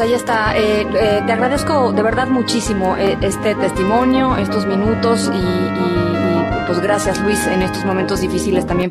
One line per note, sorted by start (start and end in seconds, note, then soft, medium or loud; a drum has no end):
0.00 0.37 G#2 medium
0.00 0.42 D#4 medium
0.00 0.25 C5 medium
0.00 0.44 C5 medium
0.10 0.16 G#3 medium
0.10 0.16 C4 soft
0.10 0.16 D#4 soft
0.27 0.34 D#3 medium
0.27 0.35 G#3 medium
0.27 0.34 C4 medium
0.27 0.35 C4 soft
0.27 0.35 D#4 soft
0.27 0.45 C#5 medium
0.45 0.92 D#2 medium
0.45 0.97 D#4 medium
0.45 0.97 C5 medium
0.45 0.65 D#5 medium
0.45 concert bass drum medium
0.45 snare medium
0.64 0.71 G#3 medium
0.64 0.71 C4 medium
0.64 0.71 D#4 soft
0.64 0.84 C#5 medium
0.81 0.88 D#3 medium
0.81 0.90 G#3 medium
0.81 0.88 C4 medium
0.81 0.90 C4 medium
0.81 0.90 D#4 medium
0.81 0.99 C5 medium
1.00 1.42 G2 medium
1.00 1.94 E4 medium
1.00 1.94 C#5 medium
1.00 1.34 G5 loud
1.00 concert bass drum medium
1.00 snare medium
1.20 1.27 A#3 medium
1.20 1.27 C#4 medium
1.20 1.27 E4 medium
1.37 1.44 E3 medium
1.37 1.45 A#3 medium
1.37 1.44 C#4 medium
1.37 1.45 C#4 soft
1.37 1.45 E4 medium
1.37 1.55 E5 medium
1.37 snare medium
1.56 2.02 G2 medium
1.56 1.95 D#5 medium
1.56 concert bass drum medium
1.56 snare medium
1.75 1.81 A#3 soft
1.75 1.81 C#4 medium
1.75 1.81 E4 soft
1.91 1.98 E3 medium
1.91 1.99 A#3 medium
1.91 1.98 C#4 medium
1.91 2.00 C#4 medium
1.91 2.00 E4 medium
1.91 2.10 C#5 medium
1.91 snare medium
2.11 2.56 G#2 medium
2.11 2.62 D#4 medium
2.11 2.62 C5 medium
2.11 2.49 C5 medium
2.11 concert bass drum medium
2.11 snare medium
2.30 2.36 G#3 medium
2.30 2.36 C4 medium
2.30 2.36 D#4 medium
2.46 2.53 D#3 medium
2.46 2.55 G#3 soft
2.46 2.53 C4 medium
2.46 2.54 C4 soft
2.46 2.54 D#4 medium
2.46 2.65 A#4 medium
2.65 3.11 D#2 medium
2.65 3.17 D#4 medium
2.65 3.00 G#4 medium
2.65 3.17 C5 medium
2.65 concert bass drum medium
2.65 snare medium
2.84 2.91 G#3 medium
2.84 2.91 C4 medium
2.84 2.91 D#4 medium
3.01 3.08 D#3 medium
3.01 3.09 G#3 medium
3.01 3.08 C4 medium
3.01 3.09 C4 medium
3.01 3.09 D#4 medium
3.01 3.22 G4 medium
3.20 3.66 G#2 medium
3.20 3.72 D#4 medium
3.20 3.58 G#4 medium
3.20 3.72 C5 medium
3.20 concert bass drum medium
3.20 snare medium
3.39 3.45 G#3 medium
3.39 3.45 C4 medium
3.39 3.45 D#4 medium
3.56 3.63 D#3 medium
3.56 3.64 G#3 medium
3.56 3.63 C4 medium
3.56 3.64 C4 medium
3.56 3.64 D#4 medium
3.56 3.75 A#4 medium
3.75 4.21 D#2 medium
3.75 4.27 D#4 medium
3.75 4.10 C5 loud
3.75 4.27 C5 medium
3.75 concert bass drum medium
3.75 snare medium
3.93 4.00 G#3 medium
3.93 4.00 C4 medium
3.93 4.00 D#4 medium
4.12 4.19 D#3 medium
4.12 4.18 G#3 medium
4.12 4.18 C4 medium
4.12 4.19 D#4 medium
4.12 4.21 C5 medium
4.30 4.76 G2 medium
4.30 4.82 C#4 medium
4.30 4.84 A#4 medium
4.30 4.39 C#5 loud
4.30 concert bass drum medium
4.30 snare medium
4.30 crash soft
4.48 4.55 A#3 medium
4.48 4.55 C#4 medium
4.48 4.86 D#5 medium
4.67 4.74 C#3 medium
4.67 4.74 A#3 medium
4.67 4.74 C#4 medium
4.84 5.31 G2 medium
4.84 5.37 C#4 medium
4.84 5.37 A#4 medium
4.84 5.21 E5 loud
4.84 concert bass drum medium
4.84 snare medium
5.04 5.10 A#3 medium
5.04 5.10 C#4 medium
5.22 5.29 C#3 medium
5.22 5.28 A#3 medium
5.22 5.29 A#3 medium
5.22 5.29 C#4 medium
5.40 5.86 G2 medium
5.40 6.46 C#4 medium
5.40 6.46 A#4 medium
5.40 5.91 E5 loud
5.40 concert bass drum medium
5.40 snare medium
5.59 5.65 A#3 medium
5.59 5.66 C#4 medium
5.77 5.83 C#3 medium
5.77 5.83 A#3 medium
5.77 5.84 A#3 medium
5.77 5.84 C#4 medium
5.77 snare medium
5.95 6.41 G2 medium
5.95 6.12 D#5 loud
5.95 concert bass drum medium
5.95 snare medium
6.14 6.20 A#3 medium
6.14 6.20 C#4 medium
6.14 6.48 E5 loud
6.32 6.40 C#3 medium
6.32 6.39 A#3 medium
6.32 6.39 C#4 medium
6.32 snare medium
6.50 6.96 G#2 medium
6.50 7.04 D#4 medium
6.50 7.04 C5 medium
6.50 6.70 F5 loud
6.50 concert bass drum medium
6.50 snare medium
6.68 6.75 G#3 medium
6.68 6.75 C4 medium
6.68 6.75 D#4 medium
6.68 7.04 D#5 medium
6.87 6.94 D#3 medium
6.87 6.94 G#3 medium
6.87 6.93 C4 medium
6.87 6.94 C4 medium
6.87 6.93 D#4 medium
7.05 7.46 D#2 medium
7.05 8.53 D#4 medium
7.05 8.53 C5 medium
7.05 8.47 G#5 loud
7.05 concert bass drum medium
7.05 snare medium
7.23 7.30 G#3 medium
7.23 7.30 C4 medium
7.23 7.30 D#4 medium
7.41 7.48 D#3 medium
7.41 7.48 G#3 medium
7.41 7.48 C4 medium
7.41 7.48 D#4 medium
7.59 8.05 G#2 medium
7.59 concert bass drum medium
7.59 snare medium
7.78 7.85 G#3 medium
7.78 7.85 C4 medium
7.78 7.85 D#4 medium
7.96 8.03 D#3 medium
7.96 8.04 G#3 medium
7.96 8.03 C4 medium
7.96 8.04 D#4 medium
7.96 snare medium
8.15 8.61 D#2 medium
8.15 concert bass drum medium
8.15 snare medium
8.33 8.40 G#3 medium
8.33 8.40 C4 medium
8.33 8.40 D#4 medium
8.51 8.57 D#3 medium
8.51 8.58 G#3 medium
8.51 8.57 C4 medium
8.51 8.58 C4 medium
8.51 8.58 D#4 medium
8.51 snare medium
8.70 8.83 C#2 medium
8.70 8.83 F4 medium
8.70 8.83 C#5 loud
8.70 8.83 C#5 medium
8.70 concert bass drum medium
8.70 snare medium
8.70 crash soft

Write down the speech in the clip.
ahí está. Eh, eh, te agradezco de verdad muchísimo eh, este testimonio, estos minutos y, y, y, pues gracias Luis en estos momentos difíciles también